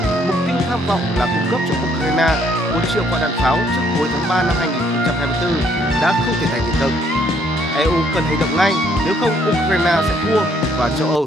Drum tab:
CC |----------------|x---------------|----------------|x---------------|
HH |o-o-o-o-o-o-o-o-|--o-o-o-o-o-o-o-|o-o-o-o-o-o-----|--o-o-o-o-o-o-o-|
SD |----o-------o---|----o----oo-o---|----o--------oo-|----o--o----o---|
T1 |----------------|----------------|------------o---|----------------|
FT |----------------|----------------|---------------o|----------------|
BD |o-------o-------|o-------o-------|o-------o-o-----|o-------o-------|

CC |----------------|
HH |o-o-o-o-o-o-o-o-|
SD |----o-------o---|
T1 |----------------|
FT |----------------|
BD |o-------o-------|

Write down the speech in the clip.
mục tiêu tham vọng là cung cấp cho Ukraine một triệu quả đạn pháo trước cuối tháng 3 năm 2024 đã không thể thành hiện thực. EU cần hành động ngay, nếu không Ukraine sẽ thua và châu Âu